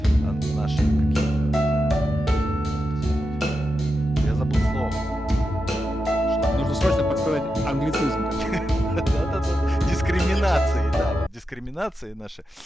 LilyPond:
<<
  \new Staff \with { instrumentName = "Grand piano" } { \time 6/8 \key a \major \tempo 4. = 53 r2 e''8 d''8 | a'2 r4 | r2 e''8 d''8 | cis''4. a'4 r8 |
r2 e''8 d''8 | }
  \new Staff \with { instrumentName = "Steel-string acoustic guitar" } { \time 6/8 \key a \major d16 b16 fis'16 b16 fis'16 b16 d16 b16 fis'16 b16 fis'16 b16 | d16 b16 fis'16 b16 fis'16 b16 d16 b16 fis'16 b16 fis'16 b16 | a,16 cis'16 e'16 cis'16 e'16 cis'16 a,16 cis'16 e'16 cis'16 e'16 cis'16 | a,16 cis'16 e'16 cis'16 e'16 cis'16 a,16 cis'16 e'16 cis'16 e'16 cis'16 |
cis16 cis'16 e'16 cis'16 e'16 cis'16 cis16 cis'16 e'16 cis'16 e'16 cis'16 | }
  \new Staff \with { instrumentName = "Tonewheel organ" } { \time 6/8 \key a \major r2. | r2. | <a e'>2.~ | <a e'>2. |
<cis gis'>2. | }
  \new Staff \with { instrumentName = "Upright bass" } { \clef bass \time 6/8 \key a \major d,4 d,2 | d,4 d,2 | a,,4 a,,2 | a,,4 a,,2 |
cis,4 cis,2 | }
  \new DrumStaff \with { instrumentName = "Drums" } \drummode { \time 6/8 <hh bd>8 hh8 <hh bd>8 <hh ss>8 hh8 <hh bd>8 | <hh bd>8 hh8 hh8 <hh ss>8 hh8 <hh bd>8 | <hh bd>8 hh8 <hh bd>8 <hh ss>8 hh8 <hh bd>8 | <hh bd>8 hh8 hh8 <hh ss>8 hh8 <hh bd>8 |
<hh bd>8 hh8 <hh bd>8 <hh ss>8 hh8 <hh bd>8 | }
>>